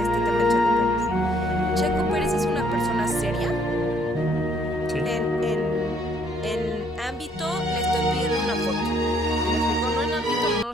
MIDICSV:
0, 0, Header, 1, 11, 480
1, 0, Start_track
1, 0, Key_signature, -6, "minor"
1, 0, Tempo, 956938
1, 553, Time_signature, 6, 3, 24, 8
1, 553, Tempo, 1001669
1, 1513, Tempo, 1054482
1, 3433, Tempo, 977199
1, 5055, End_track
2, 0, Start_track
2, 0, Title_t, "Flute"
2, 0, Program_c, 0, 73
2, 0, Note_on_c, 0, 82, 103
2, 533, Note_off_c, 0, 82, 0
2, 550, Note_on_c, 0, 78, 101
2, 1030, Note_on_c, 0, 80, 87
2, 1038, Note_off_c, 0, 78, 0
2, 1269, Note_on_c, 0, 82, 85
2, 1276, Note_off_c, 0, 80, 0
2, 1514, Note_on_c, 0, 74, 81
2, 1521, Note_off_c, 0, 82, 0
2, 1986, Note_off_c, 0, 74, 0
2, 1989, Note_on_c, 0, 75, 77
2, 3177, Note_off_c, 0, 75, 0
2, 5055, End_track
3, 0, Start_track
3, 0, Title_t, "Clarinet"
3, 0, Program_c, 1, 71
3, 0, Note_on_c, 1, 70, 82
3, 532, Note_off_c, 1, 70, 0
3, 551, Note_on_c, 1, 66, 79
3, 1025, Note_on_c, 1, 68, 71
3, 1033, Note_off_c, 1, 66, 0
3, 1267, Note_on_c, 1, 70, 81
3, 1274, Note_off_c, 1, 68, 0
3, 1509, Note_on_c, 1, 62, 68
3, 1516, Note_off_c, 1, 70, 0
3, 1985, Note_off_c, 1, 62, 0
3, 1988, Note_on_c, 1, 63, 60
3, 3176, Note_off_c, 1, 63, 0
3, 5055, End_track
4, 0, Start_track
4, 0, Title_t, "Violin section"
4, 0, Program_c, 2, 48
4, 0, Note_on_c, 2, 58, 59
4, 1976, Note_off_c, 2, 58, 0
4, 1994, Note_on_c, 2, 58, 55
4, 3321, Note_off_c, 2, 58, 0
4, 3431, Note_on_c, 2, 70, 69
4, 4137, Note_off_c, 2, 70, 0
4, 4157, Note_on_c, 2, 68, 61
4, 4387, Note_off_c, 2, 68, 0
4, 4387, Note_on_c, 2, 66, 62
4, 4628, Note_off_c, 2, 66, 0
4, 4633, Note_on_c, 2, 70, 68
4, 5055, Note_off_c, 2, 70, 0
4, 5055, End_track
5, 0, Start_track
5, 0, Title_t, "Violin section"
5, 0, Program_c, 3, 48
5, 0, Note_on_c, 3, 65, 48
5, 534, Note_off_c, 3, 65, 0
5, 556, Note_on_c, 3, 63, 69
5, 1250, Note_off_c, 3, 63, 0
5, 1268, Note_on_c, 3, 65, 69
5, 1973, Note_off_c, 3, 65, 0
5, 1987, Note_on_c, 3, 63, 58
5, 2645, Note_off_c, 3, 63, 0
5, 2710, Note_on_c, 3, 66, 64
5, 2935, Note_off_c, 3, 66, 0
5, 2951, Note_on_c, 3, 65, 65
5, 3196, Note_off_c, 3, 65, 0
5, 3196, Note_on_c, 3, 66, 59
5, 3433, Note_off_c, 3, 66, 0
5, 3434, Note_on_c, 3, 78, 93
5, 3904, Note_off_c, 3, 78, 0
5, 3922, Note_on_c, 3, 80, 76
5, 4155, Note_on_c, 3, 82, 94
5, 4158, Note_off_c, 3, 80, 0
5, 4871, Note_off_c, 3, 82, 0
5, 4871, Note_on_c, 3, 83, 90
5, 4989, Note_off_c, 3, 83, 0
5, 4991, Note_on_c, 3, 80, 78
5, 5055, Note_off_c, 3, 80, 0
5, 5055, End_track
6, 0, Start_track
6, 0, Title_t, "Harp"
6, 0, Program_c, 4, 46
6, 0, Note_on_c, 4, 46, 65
6, 0, Note_on_c, 4, 58, 53
6, 0, Note_on_c, 4, 65, 45
6, 0, Note_on_c, 4, 68, 51
6, 0, Note_on_c, 4, 77, 57
6, 72, Note_on_c, 4, 70, 56
6, 306, Note_off_c, 4, 65, 0
6, 312, Note_on_c, 4, 65, 57
6, 556, Note_on_c, 4, 51, 70
6, 572, Note_off_c, 4, 65, 0
6, 572, Note_off_c, 4, 68, 0
6, 572, Note_off_c, 4, 77, 0
6, 573, Note_off_c, 4, 46, 0
6, 784, Note_off_c, 4, 58, 0
6, 790, Note_on_c, 4, 58, 58
6, 1025, Note_off_c, 4, 70, 0
6, 1030, Note_on_c, 4, 70, 49
6, 1266, Note_on_c, 4, 46, 63
6, 1288, Note_off_c, 4, 51, 0
6, 1507, Note_off_c, 4, 58, 0
6, 1513, Note_on_c, 4, 58, 51
6, 1744, Note_off_c, 4, 70, 0
6, 1747, Note_on_c, 4, 65, 49
6, 1751, Note_on_c, 4, 70, 50
6, 1993, Note_on_c, 4, 51, 62
6, 2010, Note_off_c, 4, 46, 0
6, 2010, Note_off_c, 4, 65, 0
6, 2233, Note_off_c, 4, 58, 0
6, 2238, Note_on_c, 4, 58, 48
6, 2470, Note_off_c, 4, 70, 0
6, 2475, Note_on_c, 4, 70, 48
6, 2713, Note_on_c, 4, 78, 54
6, 2949, Note_off_c, 4, 70, 0
6, 2954, Note_on_c, 4, 70, 48
6, 3204, Note_on_c, 4, 66, 46
6, 3432, Note_off_c, 4, 51, 0
6, 3438, Note_on_c, 4, 51, 67
6, 3679, Note_off_c, 4, 58, 0
6, 3685, Note_on_c, 4, 58, 56
6, 3921, Note_off_c, 4, 66, 0
6, 3927, Note_on_c, 4, 66, 47
6, 4154, Note_off_c, 4, 70, 0
6, 4160, Note_on_c, 4, 70, 52
6, 4387, Note_off_c, 4, 78, 0
6, 4393, Note_on_c, 4, 78, 47
6, 4624, Note_off_c, 4, 70, 0
6, 4630, Note_on_c, 4, 70, 50
6, 4874, Note_on_c, 4, 46, 63
6, 4893, Note_off_c, 4, 78, 0
6, 4894, Note_off_c, 4, 66, 0
6, 4895, Note_off_c, 4, 51, 0
6, 5055, Note_off_c, 4, 46, 0
6, 5055, Note_off_c, 4, 58, 0
6, 5055, Note_off_c, 4, 70, 0
6, 5055, End_track
7, 0, Start_track
7, 0, Title_t, "Viola section"
7, 0, Program_c, 5, 48
7, 0, Note_on_c, 5, 56, 52
7, 533, Note_off_c, 5, 56, 0
7, 548, Note_on_c, 5, 54, 75
7, 1246, Note_off_c, 5, 54, 0
7, 1262, Note_on_c, 5, 53, 64
7, 1970, Note_off_c, 5, 53, 0
7, 1991, Note_on_c, 5, 54, 59
7, 3320, Note_off_c, 5, 54, 0
7, 3678, Note_on_c, 5, 63, 66
7, 3679, Note_on_c, 5, 66, 61
7, 4377, Note_off_c, 5, 63, 0
7, 4378, Note_off_c, 5, 66, 0
7, 4386, Note_on_c, 5, 66, 53
7, 4387, Note_on_c, 5, 63, 58
7, 4860, Note_off_c, 5, 63, 0
7, 4860, Note_off_c, 5, 66, 0
7, 4868, Note_on_c, 5, 68, 51
7, 4869, Note_on_c, 5, 62, 47
7, 5055, Note_off_c, 5, 62, 0
7, 5055, Note_off_c, 5, 68, 0
7, 5055, End_track
8, 0, Start_track
8, 0, Title_t, "French horn section"
8, 0, Program_c, 6, 60
8, 0, Note_on_c, 6, 56, 61
8, 0, Note_on_c, 6, 65, 60
8, 464, Note_off_c, 6, 56, 0
8, 464, Note_off_c, 6, 65, 0
8, 549, Note_on_c, 6, 58, 75
8, 549, Note_on_c, 6, 66, 77
8, 1247, Note_off_c, 6, 58, 0
8, 1247, Note_off_c, 6, 66, 0
8, 1257, Note_on_c, 6, 65, 56
8, 1259, Note_on_c, 6, 58, 57
8, 1973, Note_off_c, 6, 58, 0
8, 1985, Note_on_c, 6, 66, 70
8, 1986, Note_off_c, 6, 65, 0
8, 1986, Note_on_c, 6, 58, 75
8, 3258, Note_off_c, 6, 58, 0
8, 3276, Note_off_c, 6, 66, 0
8, 5055, End_track
9, 0, Start_track
9, 0, Title_t, "Cello section"
9, 0, Program_c, 7, 48
9, 0, Note_on_c, 7, 58, 78
9, 547, Note_on_c, 7, 54, 75
9, 551, Note_off_c, 7, 58, 0
9, 1015, Note_off_c, 7, 54, 0
9, 1022, Note_on_c, 7, 56, 75
9, 1263, Note_on_c, 7, 58, 72
9, 1265, Note_off_c, 7, 56, 0
9, 1510, Note_off_c, 7, 58, 0
9, 1510, Note_on_c, 7, 50, 68
9, 1988, Note_on_c, 7, 51, 65
9, 1990, Note_off_c, 7, 50, 0
9, 3176, Note_off_c, 7, 51, 0
9, 3432, Note_on_c, 7, 54, 63
9, 3903, Note_off_c, 7, 54, 0
9, 3923, Note_on_c, 7, 56, 69
9, 4157, Note_on_c, 7, 58, 74
9, 4158, Note_off_c, 7, 56, 0
9, 4870, Note_on_c, 7, 59, 67
9, 4872, Note_off_c, 7, 58, 0
9, 4989, Note_off_c, 7, 59, 0
9, 4994, Note_on_c, 7, 56, 68
9, 5055, Note_off_c, 7, 56, 0
9, 5055, End_track
10, 0, Start_track
10, 0, Title_t, "Timpani"
10, 0, Program_c, 8, 47
10, 1988, Note_on_c, 8, 51, 68
10, 2693, Note_off_c, 8, 51, 0
10, 5055, End_track
11, 0, Start_track
11, 0, Title_t, "Double bass section"
11, 0, Program_c, 10, 48
11, 0, Note_on_c, 10, 34, 59
11, 534, Note_off_c, 10, 34, 0
11, 554, Note_on_c, 10, 39, 71
11, 1254, Note_off_c, 10, 39, 0
11, 1269, Note_on_c, 10, 34, 68
11, 1990, Note_on_c, 10, 39, 56
11, 1992, Note_off_c, 10, 34, 0
11, 3319, Note_off_c, 10, 39, 0
11, 3434, Note_on_c, 10, 39, 68
11, 4075, Note_off_c, 10, 39, 0
11, 4158, Note_on_c, 10, 39, 76
11, 4787, Note_off_c, 10, 39, 0
11, 4873, Note_on_c, 10, 34, 66
11, 5055, Note_off_c, 10, 34, 0
11, 5055, End_track
0, 0, End_of_file